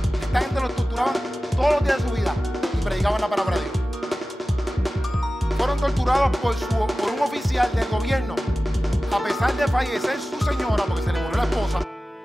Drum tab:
HH |x---x---x---x---x---x---x---x---|x---x---x---x---x---x---x---x---|x---x---x---x---x---x---x---x---|x---x---x---x-------x---x---x---|
SD |--o-o---o-----o-------o-o-o---o-|--o-o---o-------o-----o-o-o---o-|--o-o---o---o-o-------o-o-o---o-|--o-o---o-------------o-o-o---o-|
BD |o---------o-----o---------------|o---------o---o---o-------------|o---------o-----o---------------|o---------o---o-----------------|

HH |x---x---x---x---x---x-xxx---x---|x---x---x---x-------x---x---x---|x---x---x---x---x---x---x---x---|x---x---x---x-------x---x---x---|
SD |--o-o---o-----o-----o-ooo-o---o-|--o-o---o-----------o-----o---o-|--o-o---o---o-o-------o-o-o---o-|--o-o---o-------------o-o-o---o-|
BD |o---------o-----o---------------|o---------o---o-------o---------|o---------o-----o---------------|o---------o---o-----------------|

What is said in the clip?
Esta gente los torturaban todos los días de su vida y predicaban la palabra de Dios. Fueron torturados por, su, por un oficial del gobierno a pesar de fallecer su señora, porque se le murió la esposa,